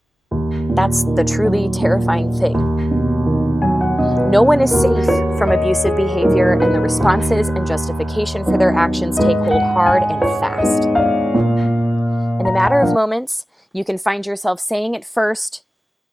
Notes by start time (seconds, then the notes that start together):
0.31 D#2
0.69 A#2
1.07 D#3
1.45 F#3
1.82 A#2
2.54 D#2
2.91 B2
3.26 D#3
3.62 F#3 G#5
3.81 F#5
3.99 B2 D#5
4.17 B4
4.71 D#2 F#4 A#4
5.08 C#5
5.47 D#5
5.84 G#4
6.22 A#2 F#3 D#4 A#4
6.60 D#4 B4
7.00 D#2
8.46 F#3 B3 D#4
9.17 G#2 B4 D#5
9.51 F#5
9.86 G#5
10.22 C#5
10.58 D#5
10.62 G#3 B3 D#4
10.95 D5 F5
11.34 A#2
12.45 A#5
12.64 F#5
12.82 F3 A#3 D4 F5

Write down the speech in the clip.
That's the truly terrifying thing. No one is safe from abusive behavior, and the responses and justification for their actions take hold hard and fast. In a matter of moments, you can find yourself saying it first